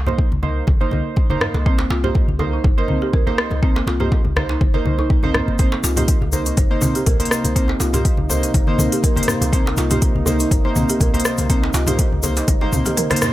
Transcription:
Already playing: C2
0.07 A#3 D#4 C5, muted conga, djembe tone, low conga
0.18 kick
0.32 C2, high conga
0.43 A#3 D#4 C5, djembe tone, high conga, djembe bass
0.67 G1, kick, djembe tone, high conga
0.81 A#3 D#4 C5, muted conga, high conga
0.91 C2, high conga, djembe tone
1.16 kick, muted conga
1.30 G1 A#3 D#4 C5, djembe tone, high conga, low conga
1.41 cross-stick, low conga
1.54 C2, muted conga, djembe tone
1.66 A#3 C4 D#4 C5, kick
1.78 A#3, djembe slap, djembe tone
1.90 C2 F4, djembe slap
2.04 A#3 D#4 G4 C5, muted conga, low conga
2.15 kick, djembe tone
2.28 C2, high conga
2.39 A#3 D#4 C5, muted conga, djembe tone, high conga, djembe bass
2.53 D#4
2.64 G1 C5, kick, djembe tone, low conga
2.78 A#3 D#4 A#4 C5, muted conga
2.88 C2 C4, high conga
3.02 G4, djembe tone
3.13 A#4, kick, muted conga, high conga, djembe bass
3.27 G1 A#3 D#4 C5, djembe tone
3.38 cross-stick
3.51 C2, muted conga, high conga, djembe tone
3.62 A#3 C4 D#4 C5, kick
3.76 A#3, djembe slap
3.87 C2 F4, djembe slap, djembe tone
4.00 A#3 D#4 G4 C5, muted conga, low conga
4.12 kick, djembe tone
4.25 C2, high conga
4.36 A#3 D#4 C5, cross-stick, high conga, djembe tone, djembe bass
4.49 D#4, djembe slap
4.61 G1 C5, kick, high conga
4.74 A#3 D#4 A#4 C5, muted conga, djembe tone, high conga
4.85 C2 D#4, high conga
4.99 D#4, djembe tone
5.10 A#3, kick, muted conga
5.23 C2 A#3 C4 D#4 C5, high conga, djembe tone, low conga
5.34 cross-stick, low conga
5.48 G1, muted conga
5.59 C3 A#3 C4 D#4 C5, kick, closed hi-hat, shaker
5.72 A#3, djembe slap, djembe tone
5.84 C2 F4, closed hi-hat, djembe slap, shaker
5.96 A#3 D#4 G4 C5, closed hi-hat, mid tom, muted conga, djembe tone, low conga, shaker
6.08 kick, closed hi-hat, shaker
6.21 C2, djembe tone, high conga
6.32 A#3 D#4 C5, muted conga, high conga, djembe bass, shaker
6.46 D#4, closed hi-hat, shaker
6.57 G1 C5, kick, closed hi-hat, djembe tone, low conga, shaker
6.71 A#3 D#4 C5, muted conga
6.81 C2 C4, mid tom, djembe tone, high conga, shaker
6.95 G4, closed hi-hat, shaker
7.06 A#4, kick, closed hi-hat, mid tom, muted conga, high conga, djembe tone, djembe bass, shaker
7.20 G1 A#3 D#4 C5, closed hi-hat
7.25 closed hi-hat
7.31 cross-stick, shaker
7.44 C2, closed hi-hat, muted conga, high conga, djembe tone, shaker
7.56 A#3 C4 D#4 C5, kick, closed hi-hat, shaker
7.68 A#3, djembe slap, djembe tone
7.80 C2 F4, closed hi-hat, djembe slap, shaker
7.93 A#3 D#4 G4 C5, closed hi-hat, mid tom, muted conga, djembe tone, low conga, shaker
8.05 kick, closed hi-hat, shaker
8.17 C2, high conga
8.29 A#3 D#4 C5, high conga, djembe tone, djembe bass, shaker
8.43 D#4, closed hi-hat, shaker
8.54 G1 C5, kick, closed hi-hat, high conga, djembe tone, shaker
8.67 A#3 D#4 C5, muted conga, high conga
8.78 C2 C4, mid tom, djembe tone, high conga, shaker
8.92 G4, closed hi-hat, shaker
9.03 A#4, kick, closed hi-hat, muted conga, shaker
9.16 G1 A#3 D#4 C5, closed hi-hat, djembe tone, high conga, low conga
9.23 closed hi-hat
9.28 cross-stick, low conga, shaker
9.41 C2, closed hi-hat, muted conga, djembe tone, shaker
9.53 A#3 C4 D#4 C5, kick, closed hi-hat, shaker
9.66 A#3, djembe slap, djembe tone
9.77 C2 F4, closed hi-hat, djembe slap, shaker
9.91 A#3 D#4 G4 C5, closed hi-hat, mid tom, muted conga, low conga, shaker
10.02 kick, closed hi-hat, djembe tone, shaker
10.15 C2, high conga
10.26 A#3 D#4 C5, muted conga, djembe tone, high conga, djembe bass, shaker
10.40 D#4, closed hi-hat, shaker
10.51 G1 C5, kick, closed hi-hat, djembe tone, low conga, shaker
10.65 A#3 D#4 C5, muted conga
10.76 C2 C4, mid tom, high conga, shaker
10.89 G4, closed hi-hat, djembe tone, shaker
11.00 A#4, kick, closed hi-hat, mid tom, muted conga, high conga, djembe bass, shaker
11.14 G1 A#3 D#4 C5, closed hi-hat, djembe tone
11.20 closed hi-hat
11.25 cross-stick, shaker
11.38 C2, closed hi-hat, muted conga, djembe tone, high conga, shaker
11.50 A#3 C4 D#4 C5, kick, closed hi-hat, shaker
11.63 A#3, djembe slap
11.73 C2 F4, closed hi-hat, djembe slap, djembe tone, shaker
11.87 A#3 D#4 G4 C5, closed hi-hat, mid tom, muted conga, low conga, shaker
11.99 kick, closed hi-hat, djembe tone, shaker
12.12 C2, high conga
12.23 A#3 D#4 C5, closed hi-hat, djembe tone, high conga, djembe bass, shaker
12.37 D#4, closed hi-hat, djembe slap, shaker
12.48 G1 C5, kick, closed hi-hat, high tom, high conga, shaker
12.61 A#3 D#4 C5, high tom, muted conga, djembe tone, high conga
12.72 C2 C4, mid tom, high conga, shaker
12.86 G4, closed hi-hat, mid tom, djembe tone, shaker
12.97 A#4, closed hi-hat, mid tom, muted conga, shaker
13.10 A#3 D#4 C5, cross-stick, closed hi-hat, djembe tone, high conga, low conga
13.16 closed hi-hat
13.21 cross-stick, mid tom, low conga, shaker

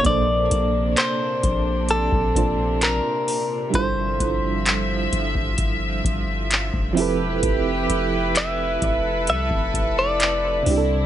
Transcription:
0.01 A#1 A#2 C3 A#3 D4, kick, closed hi-hat
0.05 D4 A4 D5
0.10 C5
0.51 A#1, closed hi-hat
0.97 C5, clap, closed hi-hat
1.43 A#1, kick, closed hi-hat
1.89 C4 A4, closed hi-hat
2.12 A#1, kick
2.34 A#2 A#3 D4 F4, kick, closed hi-hat
2.38 C5
2.82 A#4, clap, closed hi-hat
3.28 open hi-hat
3.70 G1 F3 G3 D4 E4 E5, kick, closed hi-hat
3.75 F4 A4 C5
4.20 G1, kick, closed hi-hat
4.66 clap, closed hi-hat
5.12 G1, closed hi-hat
5.35 G1, kick
5.58 kick, closed hi-hat
6.04 G1, kick, closed hi-hat
6.51 clap, closed hi-hat
6.73 F1, kick
6.93 F3 C4 E4 G4 B4
6.97 G4 A4, open hi-hat
7.02 B4
7.20 E1
7.43 F1, kick, closed hi-hat
7.89 F1, closed hi-hat
8.35 E5, clap, closed hi-hat
8.81 F1 A4, kick, closed hi-hat
9.27 C2 E5, closed hi-hat
9.50 F1, kick
9.74 F1, kick, closed hi-hat
9.99 D5
10.20 clap, closed hi-hat
10.62 C3 C4 E4
10.66 C2 D3 C4 D4 E4, open hi-hat
10.71 G4
10.77 A4

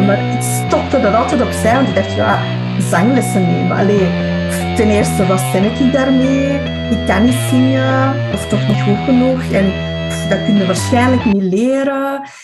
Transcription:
Already playing: B1 F#5
0.68 F2
0.92 F#5
1.32 D5
1.73 B1 E5
1.93 G2
2.35 B1
2.96 F#5
3.79 D5
3.98 F2
4.21 D5
4.61 F#5
5.00 E2
5.21 C3
5.63 E2 E5
6.24 D5
6.67 E5
7.29 A#2
7.49 E5
7.91 D5
8.32 E2 E5
8.52 C3
8.74 F#5
8.92 E2
9.16 F#5
9.55 E5
10.57 A#2
10.77 G2 B5
11.19 E2 A5

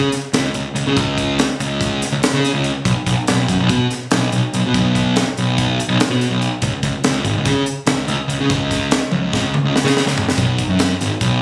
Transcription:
0.12 snare, closed hi-hat
0.33 C#2, snare, closed hi-hat
0.54 C#2, closed hi-hat
0.75 C#2, closed hi-hat
0.87 C#3
0.97 C#2, kick, closed hi-hat
1.18 kick, closed hi-hat
1.39 snare, closed hi-hat
1.60 C#2, closed hi-hat
1.81 kick, closed hi-hat
2.02 snare, closed hi-hat
2.12 C#2
2.23 snare, closed hi-hat
2.33 C#3
2.45 snare, closed hi-hat
2.54 C#2
2.64 closed hi-hat
2.85 B1, kick, closed hi-hat
3.06 B1, kick, snare, closed hi-hat
3.27 B1, snare, closed hi-hat
3.48 F#2, kick, closed hi-hat
3.60 B1
3.69 B2, kick, closed hi-hat
3.91 snare, closed hi-hat
4.11 B1, snare, closed hi-hat
4.32 B1, closed hi-hat
4.54 B1, closed hi-hat
4.66 B2
4.74 B1, kick, closed hi-hat
4.95 kick, closed hi-hat
5.16 snare, closed hi-hat
5.37 B1, closed hi-hat
5.58 kick, closed hi-hat
5.80 closed hi-hat
5.88 B1
6.00 snare, closed hi-hat
6.10 B2
6.21 snare, closed hi-hat
6.30 B1
6.42 closed hi-hat
6.62 C#2, kick, closed hi-hat
6.83 C#2, kick, closed hi-hat
7.04 C#2, snare, closed hi-hat
7.25 G#1, kick, closed hi-hat
7.37 C#2
7.45 C#3, kick, snare, closed hi-hat
7.66 closed hi-hat
7.87 C#2, snare, closed hi-hat
8.08 C#2, closed hi-hat
8.28 C#2, closed hi-hat
8.40 C#3
8.50 C#2, kick, closed hi-hat
8.71 kick, snare, closed hi-hat
8.91 snare, closed hi-hat
9.12 C#2, high tom
9.33 kick, snare
9.54 mid tom
9.64 C#2
9.76 snare
9.84 C#3, snare
9.97 snare
10.06 C#2, snare
10.18 floor tom
10.29 snare
10.38 B1, kick, closed hi-hat
10.58 kick, closed hi-hat
10.69 F#2
10.79 snare, closed hi-hat
11.01 G#1, snare, closed hi-hat
11.21 B1, kick, closed hi-hat

